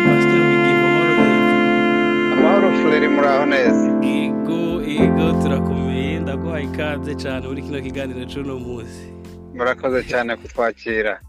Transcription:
<<
  \new Staff \with { instrumentName = "Alto saxophone" } { \time 4/4 \key f \major \tempo 4 = 44 f'2. r4 | r1 | }
  \new Staff \with { instrumentName = "Grand piano" } { \time 4/4 \key f \major <a c' d' f'>4 <a c' d' f'>4 <a c' d' g'>4 <a c' d' e'>4 | <a c' f' g'>1 | }
  \new Staff \with { instrumentName = "Grand piano" } { \clef bass \time 4/4 \key f \major d4. r2 r8 | f,1 | }
>>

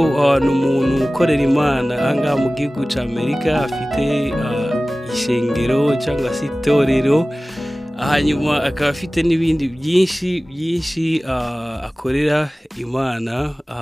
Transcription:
<<
  \new Staff \with { instrumentName = "Grand piano" } { \time 3/4 \key b \major \tempo 4 = 150 cis''8 b'8 ais'8 b'8 cis''8 dis''8 | e''8 b'8 cis''8 b'8 e''8 dis''8 | e''2~ e''8 fis''8 | gis''8 fis''8 e''8 dis''8 cis''8 b'8 |
dis''8 cis''8 b'8 b'8 cis''8 dis''8 | e''8 b'8 cis''8 b'8 e''8 dis''8 | e''2~ e''8 r8 | <b,, fis, fis b dis' fis' b'>2.~ |
<b,, fis, fis b dis' fis' b'>2. | }
  \new Staff \with { instrumentName = "Grand piano" } { \clef bass \time 3/4 \key b \major b,4 <fis b>4 <dis fis b>4 | b,4 <gis b>4 <e gis b>4 | b,4 <gis b>4 <e gis b>4 | b,4 <a b>4 <dis a b>4 |
b,4 <a b>4 <dis a b>4 | b,4 <gis b>4 <e gis b>4 | b,4 <gis b>4 <e gis b>4 | r2. |
r2. | }
>>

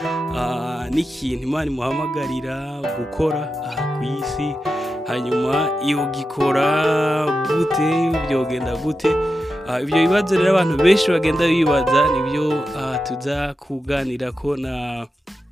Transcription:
<<
  \new Staff \with { instrumentName = "Lute" } { \time 3/4 \key e \minor \tempo 4 = 68 << { e'2 e'4 | \key g \major d'4 g'4 fis'8. a'16 | g'4 fis'16 g'16 a'8 g'16 a'16 g'16 fis'16 | e'4 a'4 gis'8 a'16 b'16 |
a'4 b'16 c''16 b'8 a'4 | } \\ { r2. | b2 d'4 | d'2. | c'2 d'4 |
c'2. | } >> }
  \new Staff \with { instrumentName = "Lute" } { \clef bass \time 3/4 \key e \minor <e g b>2. | \key g \major g,8 b,8 d8 b,8 a,8 a8 | g,8 b,8 a,8 b,8 c8 b,8 | a,8 fis,8 e,8 g,8 b,8 e8 |
a,8 c8 b,8 c8 a,8 b,8 | }
>>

